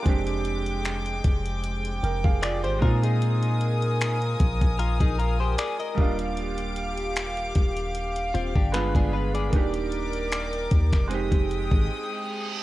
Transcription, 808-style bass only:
X:1
M:4/4
L:1/16
Q:"Swing 16ths" 1/4=76
K:Fdor
V:1 name="808-style bass" clef=bass
F,,,6 F,,,4 F,,, F,,,2 A,,, B,,2- | B,,6 B,,, B,,,2 B,,,3 z2 E,,,2- | E,,,6 E,,,4 E,,, G,,,2 G,,,3 | E,,,6 E,, F,,,2 F,,,2 A,,, z4 |]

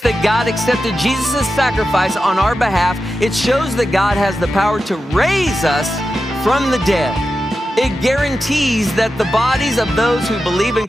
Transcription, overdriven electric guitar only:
X:1
M:4/4
L:1/8
Q:1/4=88
K:Am
V:1 name="Overdriven electric guitar" clef=bass
A,,2 C,2 A,, D, z C, | A,,2 C,2 A,, D, z C, | A,,2 C,2 A,, D, z C, | A,,2 C,2 A,, D, C,2 |]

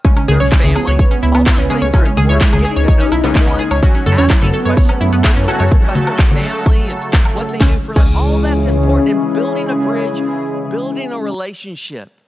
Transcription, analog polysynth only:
X:1
M:4/4
L:1/16
Q:1/4=127
K:C#m
V:1 name="Analog polysynth" clef=bass
C C, C, C C, C, B,8- B, z | E G, G, E G, G, D8- D z | C F, F, C F, F, B,8- B, z | z16 |
C z2 C12- C- | C16 |]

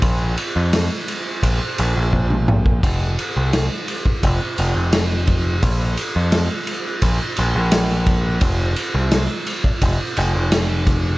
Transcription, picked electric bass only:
X:1
M:4/4
L:1/16
Q:1/4=86
K:Bb
V:1 name="Picked electric bass" clef=bass
B,,,2 z F,,2 z3 B,,, z B,,, B,,,4- B,,, | F,,,2 z C,,2 z3 F,,, z F,,, F,,,4- F,,, | B,,,2 z F,,2 z3 B,,, z B,,, B,,,4- B,,, | F,,,2 z C,,2 z3 F,,, z F,,, F,,,4- F,,, |]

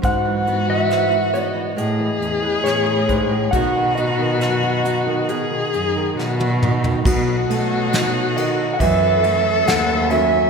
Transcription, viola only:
X:1
M:4/4
L:1/8
Q:1/4=68
K:Bmix
V:1 name="Viola"
F4 G4 | F4 G2 F D | F4 A4 |]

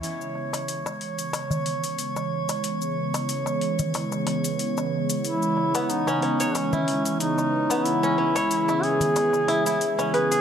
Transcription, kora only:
X:1
M:4/4
L:1/16
Q:"Swing 16ths" 1/4=92
K:C#m
V:1 name="Kora"
z16 | z16 | z3 B, z C C c2 E z4 z B, | z C C c2 E z4 E E z C B G |]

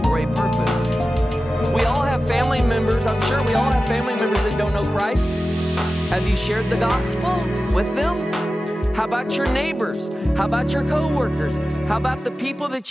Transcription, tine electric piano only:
X:1
M:4/4
L:1/8
Q:1/4=94
K:Emix
V:1 name="Tine electric piano"
[D,A,_B,=c]4- [D,A,B,c] [D,B,Ac]3 | [A,=GAB]4- [A,GAB] [A,GA]3 | [G,EF^d]4- [G,EFd] [G,EFc]3 | [G,EF^d]4- [G,EFd] [G,EFc]3 |
[F,DEc]8 |]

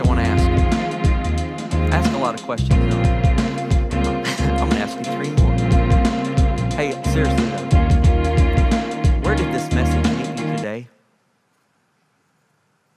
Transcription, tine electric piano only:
X:1
M:4/4
L:1/16
Q:"Swing 16ths" 1/4=90
K:Bbdor
V:1 name="Tine electric piano" clef=bass
F,,4 z3 E,, z2 E,,2 z3 C,, | B,,,4 z3 D,, z2 D,,2 z4 | B,,,4 z3 B,,, z2 D,,2 z2 E,,2- | E,,4 z3 D,, z2 E,,2 z4 |]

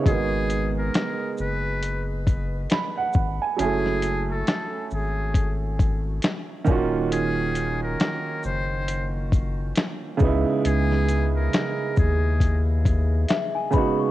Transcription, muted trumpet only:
X:1
M:4/4
L:1/16
Q:"Swing 16ths" 1/4=68
K:G#m
V:1 name="Muted trumpet"
G3 A3 B3 z6 z | G3 =A3 G3 z6 z | G3 A3 ^B3 z6 z | G3 A3 G3 z6 z |]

